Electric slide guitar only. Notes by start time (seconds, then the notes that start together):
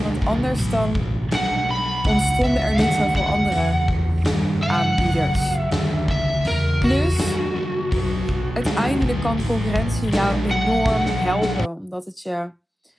1.35 F#5
1.71 B5
2.08 F#5
2.44 E5
2.79 F#5
3.17 F#5
4.63 F#5
5.60 E5
6.11 E5
6.47 A#4
6.84 F#4
10.51 F#5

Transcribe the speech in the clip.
Want anders dan ontstonden er niet zoveel andere aanbieders. Plus, uiteindelijk kan concurrentie jou enorm helpen, omdat het je